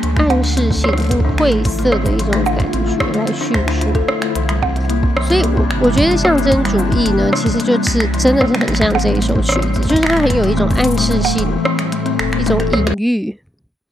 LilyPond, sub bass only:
\new Staff \with { instrumentName = "Sub bass" } { \clef bass \time 4/4 \key d \minor \tempo 4 = 111 d,2~ d,8 a,,4.~ | a,,4 a,,8 r4 d,4 r8 | c,2~ c,8 g,,4.~ | g,,4 g,,8 r4 c,4 r8 |
a,,2~ a,,8 e,,4.~ | e,,4 e,,8 r4 e,,4 d,8 | }